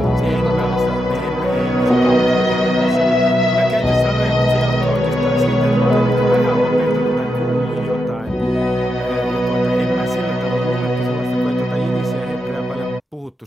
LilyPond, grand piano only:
\new Staff \with { instrumentName = "Grand piano" } { \time 4/4 \key b \major \tempo 4 = 54 b,,2 <b fis' fis''>2 | b,,2 <b gis' dis''>2 | <b,, b, b fis' dis'' fis''>1 | }